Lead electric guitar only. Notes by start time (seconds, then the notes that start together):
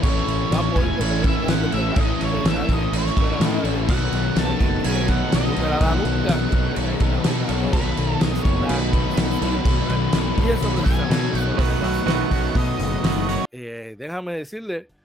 0.03 C#5
0.77 G#5
1.26 E5
1.50 F#5
1.74 E5
2.00 D#5
2.25 C#5
2.48 E5
2.73 D#5
2.98 C#5
3.90 F#5
4.39 A5
4.86 G#5
5.10 F#5
5.34 D#5
5.81 F#5
7.73 B4
8.21 D#5
8.43 C#5
8.67 B4
10.84 G#5
11.40 F#5
11.59 F#5
12.57 D#5
13.29 C#5